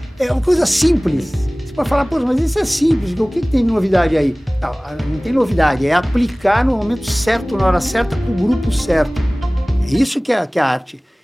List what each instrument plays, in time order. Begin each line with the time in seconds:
0.03 closed hi-hat
0.17 closed hi-hat
0.29 kick, closed hi-hat
0.44 closed hi-hat
0.55 fm electric piano G3 C4 D4 F4 A4, closed hi-hat
0.71 closed hi-hat
0.82 kick, snare, closed hi-hat
0.97 closed hi-hat
1.07 fm electric piano G3 C4 D4 F4 A4, closed hi-hat
1.23 closed hi-hat
1.34 fm electric piano C3 A#3 D4 F4 G4, kick, closed hi-hat
1.49 closed hi-hat
1.59 closed hi-hat
1.75 closed hi-hat
1.86 kick, snare, closed hi-hat
2.00 closed hi-hat
2.12 closed hi-hat
2.27 closed hi-hat
2.38 kick, closed hi-hat
2.53 closed hi-hat
2.64 fm electric piano C3 A#3 D4 F4 G4, closed hi-hat
2.79 closed hi-hat
2.91 kick, snare, closed hi-hat
3.05 closed hi-hat
3.17 fm electric piano D3 A3 C4 E4 G4, closed hi-hat
3.32 closed hi-hat
3.43 kick, closed hi-hat
3.58 closed hi-hat
3.69 closed hi-hat
3.84 closed hi-hat
3.95 kick, snare, closed hi-hat
4.09 closed hi-hat
4.21 closed hi-hat
4.35 closed hi-hat
4.47 fm electric piano C5 F#5, kick, closed hi-hat
4.62 fm electric piano B4 E5, closed hi-hat
4.73 closed hi-hat
4.87 fm electric piano A4 D5, closed hi-hat
4.99 fm electric piano F#4 B4, kick, snare, closed hi-hat
5.14 fm electric piano G4 C5, closed hi-hat
5.25 fm electric piano F#3 B3 C#4 E4 G#4, closed hi-hat
5.40 closed hi-hat
5.51 kick, closed hi-hat
5.66 closed hi-hat
5.77 closed hi-hat
5.92 closed hi-hat
6.03 kick, snare, closed hi-hat
6.18 closed hi-hat
6.29 closed hi-hat
6.44 closed hi-hat
6.55 kick, closed hi-hat
6.70 closed hi-hat
6.82 fm electric piano F#3 B3 C#4 E4 G#4, closed hi-hat
6.96 closed hi-hat
7.07 kick, snare, closed hi-hat
7.22 closed hi-hat
7.34 fm electric piano F#3 B3 C#4 E4 G#4, soft synth lead C4, closed hi-hat
7.49 closed hi-hat
7.59 analog synth bass G1, clean electric guitar G3, fm electric piano A3 C4 D4 F4, kick, closed hi-hat
7.74 muted clean electric guitar stroke
7.86 clean electric guitar C4, soft synth lead G4, closed hi-hat
8.01 analog synth bass G1, closed hi-hat
8.12 analog synth bass G2, clean electric guitar D4, soft synth lead F4, kick, snare, closed hi-hat
8.26 muted clean electric guitar stroke
8.38 soft synth lead E4, closed hi-hat
8.52 analog synth bass D2, clean electric guitar F4, closed hi-hat
8.64 analog synth bass G1, fm electric piano A3 C4 D4 F4, soft synth lead D4, kick, closed hi-hat
8.78 clean electric guitar C4, closed hi-hat
8.90 analog synth bass F1, muted clean electric guitar stroke, closed hi-hat
9.05 clean electric guitar D4, closed hi-hat
9.16 analog synth bass C2, fm electric piano A3 C4 D4 F4, muted clean electric guitar stroke, kick, snare, closed hi-hat
9.42 analog synth bass B1, clean electric guitar F4, closed hi-hat
9.57 clean electric guitar C4, closed hi-hat
9.68 analog synth bass C2, fm electric piano G3 A#3 D4 F4, clean electric guitar C4, kick, closed hi-hat
9.83 muted clean electric guitar stroke
9.94 clean electric guitar A#3, closed hi-hat